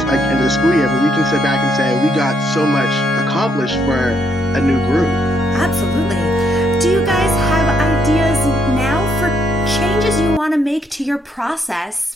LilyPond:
<<
  \new Staff \with { instrumentName = "Pipe organ" } { \time 4/4 \key fis \major \tempo 4 = 71 <gis' cis'' eis''>2.~ <gis' cis'' eis''>8 r8 | fis'2 ais'4 ais'4 | b'4. cis''8 b'4. r8 | }
  \new Staff \with { instrumentName = "Pipe organ" } { \clef bass \time 4/4 \key fis \major <cis gis cis'>1 | <fis,, fis, ais cis'>1 | <gis,, gis, gis cis' eis'>1 | }
>>